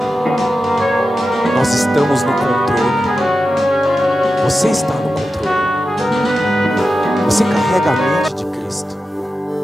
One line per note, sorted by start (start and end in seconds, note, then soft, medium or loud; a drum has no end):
0.00 0.37 D#2 medium
0.00 1.60 A#3 medium
0.25 0.37 D#3 soft
0.25 0.38 A#3 medium
0.25 0.38 C#4 soft
0.25 0.38 F#4 medium
0.38 0.76 F#2 medium
0.38 kick soft
0.38 hi-hat pedal medium
0.38 ride medium
0.64 ride soft
0.77 1.16 A#2 medium
0.77 1.04 C#5 medium
0.77 kick soft
0.77 ride soft
1.06 1.21 F4 soft
1.17 1.56 F#2 medium
1.17 1.47 A#4 medium
1.17 kick soft
1.17 hi-hat pedal soft
1.17 ride medium
1.31 snare soft
1.44 1.96 F#3 medium
1.44 1.96 B3 medium
1.44 1.96 D#4 medium
1.44 1.61 C#5 medium
1.44 snare soft
1.57 1.96 G#2 medium
1.57 3.19 B3 medium
1.57 2.01 B4 medium
1.57 kick soft
1.57 ride medium
1.97 2.11 D#2 medium
1.97 2.25 G#4 medium
1.97 kick soft
1.97 hi-hat pedal soft
1.97 ride medium
2.11 2.23 B1 soft
2.24 2.37 G#1 medium
2.24 2.42 F4 medium
2.37 2.76 B1 medium
2.37 2.67 F#4 medium
2.37 kick soft
2.37 ride soft
2.66 2.82 G#4 medium
2.77 3.16 C#2 medium
2.77 3.08 A#4 medium
2.77 kick soft
2.77 hi-hat pedal soft
2.77 ride medium
3.04 3.22 G#4 medium
3.04 ride soft
3.17 3.56 D#2 medium
3.17 5.92 C#4 loud
3.17 3.45 F#4 medium
3.17 kick soft
3.17 ride medium
3.46 3.62 A#3 medium
3.57 3.96 F#1 medium
3.57 3.88 C#4 medium
3.57 kick soft
3.57 hi-hat pedal medium
3.57 ride medium
3.83 4.01 F4 medium
3.83 ride soft
3.97 4.22 A#1 medium
3.97 4.65 F#4 medium
3.97 kick soft
3.97 ride soft
4.23 muted upright bass stroke soft
4.23 snare soft
4.23 ride soft
4.37 4.76 C#2 medium
4.37 kick soft
4.37 hi-hat pedal medium
4.37 ride medium
4.63 5.15 D#3 medium
4.63 5.15 A#3 medium
4.63 5.15 C#4 medium
4.63 5.16 F#4 medium
4.63 ride soft
4.77 5.16 F#2 medium
4.77 kick soft
4.77 ride medium
5.03 kick soft
5.17 5.56 F2 medium
5.17 kick soft
5.17 hi-hat pedal soft
5.17 ride medium
5.43 5.82 F#4 medium
5.43 kick medium
5.43 ride medium
5.57 5.81 D#2 medium
5.84 6.02 G#4 medium
5.84 muted upright bass stroke soft
5.97 6.36 C#2 medium
5.97 6.27 A#4 medium
5.97 hi-hat pedal soft
6.10 snare soft
6.23 6.81 B4 medium
6.23 snare medium
6.36 6.76 G#2 medium
6.36 8.28 D#4 medium
6.36 kick medium
6.36 ride medium
6.64 6.76 F#3 soft
6.64 6.77 B3 soft
6.64 6.77 D#4 medium
6.77 7.16 F#2 medium
6.77 7.18 G#4 medium
6.77 kick soft
6.77 hi-hat pedal soft
6.77 ride medium
7.03 7.16 F#3 medium
7.03 7.17 B3 medium
7.03 7.17 D#4 medium
7.03 ride soft
7.16 7.56 G#2 medium
7.16 kick soft
7.16 ride soft
7.30 snare soft
7.43 7.86 A#4 medium
7.43 snare soft
7.56 7.81 F2 medium
7.56 kick soft
7.56 hi-hat pedal medium
7.56 ride medium
7.82 8.01 B4 medium
7.82 muted upright bass stroke soft
7.82 ride soft
7.96 8.28 D#2 medium
7.96 8.24 C#5 medium
7.96 kick soft
7.96 ride soft
8.24 8.28 D#5 loud